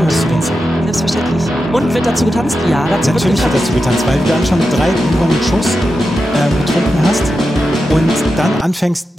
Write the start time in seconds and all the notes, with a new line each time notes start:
0.08 E2 A2 E3 A3
0.26 C#2 A2 E3
0.42 E1 E2 B2 E3 G#3 B3
0.60 E1 E2 B2 E3 G#3 B3
0.76 E2 B2 E3 G#3
0.93 E1 E2 B2 E3 G#3
1.12 E1 E2 B2 E3 G#3 B3
1.28 E1 E2 B2 E3 G#3
1.47 C#2 E2 B2 E3 G#3 B3
1.63 B1 E2 B2 E3 G#3
1.80 E2 B2 E3 G#3
1.99 E1 E2 B2 E3 G#3 B3
2.16 E1 E2 B2 E3 G#3
2.33 E1 E2 B2 E3 G#3
2.50 E1 E2 B2 E3 G#3 B3
2.68 E1 E2 B2 E3 G#3
2.85 B1 E2 B2 E3 G#3 B3
3.02 A1 E2 B2 E3 G#3
3.20 C#2 E2 B2 E3 G#3
3.37 B1 B2 F#3 B3, kick, open hi-hat
3.55 B2 F#3, snare
3.72 B1 B2 F#3, kick, open hi-hat
3.90 B1 B2 F#3 B3, snare
4.08 B1 B2 F#3, kick, open hi-hat
4.25 A1 B2 F#3 B3, snare
4.42 F#2 B2 F#3, kick, open hi-hat
4.60 B2 F#3, snare
4.77 B1 B2 F#3 B3, kick, open hi-hat
4.95 B1 B2 F#3, snare
5.12 B1 B2 F#3, kick, open hi-hat
5.29 B1 B2 F#3 B3, snare
5.47 B1 B2 F#3, kick, open hi-hat
5.64 F#2 B2 F#3 B3, snare
5.81 E2 B2 F#3, kick, open hi-hat
5.99 A1 B2 F#3, snare
6.16 D2 D3 F#3 A3 D4, kick, open hi-hat
6.34 D3 F#3 A3, snare
6.51 D2 D3 F#3 A3, kick, open hi-hat
6.68 D2 D3 F#3 A3 D4, snare
6.85 D2 D3 F#3 A3, kick, open hi-hat
7.03 B1 D3 F#3 A3 D4, snare
7.20 A2 D3 F#3 A3, kick, open hi-hat
7.38 D3 F#3 A3, snare
7.55 D2 D3 F#3 A3 D4, kick, open hi-hat
7.73 D2 D3 F#3 A3, snare
7.90 D2 D3 F#3 A3, kick, open hi-hat
8.07 D2 D3 F#3 A3 D4, snare
8.25 D2 D3 F#3 A3, kick, snare
8.42 A2 D3 F#3 A3 D4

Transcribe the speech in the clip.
Da hörst du den Song. Selbstverständlich. Und wird dazu getanzt? Ja, dazu Natürlich wird wird getanzt. dazu getanzt, weil du dann schon drei Glühwein mit Schuss ähm, getrunken hast und dann anfängst,